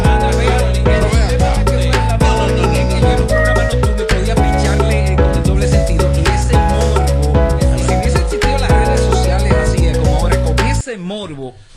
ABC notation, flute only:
X:1
M:4/4
L:1/16
Q:"Swing 16ths" 1/4=111
K:Bmix
V:1 name="Flute"
g2 z f z2 d z3 f z3 a z | a2 z g z2 f z d3 z4 z | f2 z e z2 c z3 e z3 g z | g2 z f z2 e z3 f z3 g z |
g2 z f z2 d z3 f z3 a z |]